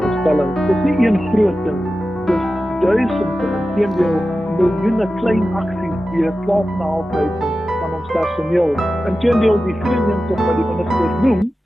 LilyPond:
\new Staff \with { instrumentName = "Grand piano" } { \time 4/4 \key e \minor \tempo 4 = 106 << { fis'4 dis'2. | e'4. d'8 c'4 e4 | g4 fis2~ fis8 r8 | <g' g''>8 <a' a''>8 <b' b''>8. <c'' c'''>16 <d'' d'''>4 <e'' e'''>4 |
<dis'' dis'''>4 <b' b''>4 <a' a''>4 <b' b''>4 | } \\ { b,,16 a''16 b'16 fis'16 fis,16 a''16 b'16 fis'16 fis,16 a''16 b'16 fis'16 fis,16 a''16 b'16 fis'16 | c,16 g''16 e''16 e'16 g,16 g''16 e''16 e'16 g,16 g''16 e''16 e'16 g,16 g''16 e''16 e'16 | b,,16 b''16 e''16 e'16 fis,16 b''16 e''16 e'16 b,,16 b''16 dis''16 fis'16 fis,16 b''16 dis''16 fis'16 | <e, g b>2. <e, g b g'>4 |
<e, a b fis'>4 <e, a b fis'>4 <e, a b fis'>4 <e, a b fis'>4 | } >> }